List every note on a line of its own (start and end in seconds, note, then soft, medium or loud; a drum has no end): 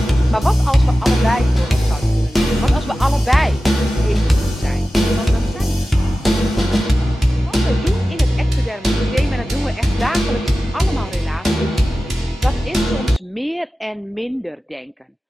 0.09 0.30 B1 medium
0.09 kick medium
0.42 0.63 B1 medium
0.42 open hi-hat medium
0.73 0.95 B1 medium
0.73 kick medium
1.06 1.27 B1 medium
1.06 snare loud
1.06 open hi-hat medium
1.39 1.60 B1 medium
1.55 snare soft
1.71 1.92 A1 loud
1.71 kick loud
1.71 open hi-hat medium
2.02 2.24 A1 medium
2.35 2.78 E1 medium
2.35 snare loud
2.35 open hi-hat medium
2.68 kick medium
3.00 3.22 A1 medium
3.00 open hi-hat medium
3.32 3.54 C#2 medium
3.32 kick medium
3.65 3.86 C#2 medium
3.65 snare loud
3.65 open hi-hat medium
3.96 4.30 A1 medium
4.15 snare soft
4.30 4.51 F#1 loud
4.30 kick loud
4.30 open hi-hat medium
4.62 4.83 F#1 medium
4.94 5.16 F#1 medium
4.94 snare loud
4.94 open hi-hat medium
5.27 5.48 F#1 medium
5.27 kick medium
5.60 5.81 F#1 medium
5.60 open hi-hat medium
5.92 6.13 F#1 medium
5.92 kick medium
6.25 6.46 F#1 medium
6.25 snare loud
6.25 open hi-hat medium
6.57 6.78 F#1 medium
6.57 snare medium
6.74 snare medium
6.89 7.11 B1 medium
6.89 kick medium
6.89 ride medium
7.21 7.43 B1 medium
7.21 kick medium
7.21 ride medium
7.53 7.76 B1 medium
7.53 snare loud
7.53 ride medium
7.86 8.08 F#2 medium
7.86 kick medium
7.86 ride medium
8.19 8.62 B1 medium
8.19 kick loud
8.19 ride medium
8.52 ride medium
8.85 9.06 G#1 medium
8.85 snare loud
8.85 ride medium
9.17 9.39 F#1 medium
9.17 kick medium
9.17 ride medium
9.50 9.71 F#1 medium
9.50 ride medium
9.83 10.04 F#1 medium
9.83 kick medium
9.83 snare soft
9.83 ride medium
9.99 snare soft
10.15 10.36 F#1 medium
10.15 snare loud
10.15 ride medium
10.48 10.69 F#1 medium
10.48 kick medium
10.48 ride medium
10.80 11.02 F#1 medium
10.80 kick medium
10.80 ride medium
11.13 11.35 F#1 medium
11.13 ride medium
11.45 11.67 D#2 medium
11.45 snare loud
11.45 ride medium
11.78 11.99 E1 medium
11.78 kick loud
11.78 ride medium
12.10 12.31 E1 medium
12.10 ride medium
12.42 12.64 E1 medium
12.42 kick medium
12.42 ride medium
12.74 12.96 E1 medium
12.74 snare loud
12.74 ride medium
13.08 13.16 B1 medium
13.08 kick medium
13.08 ride medium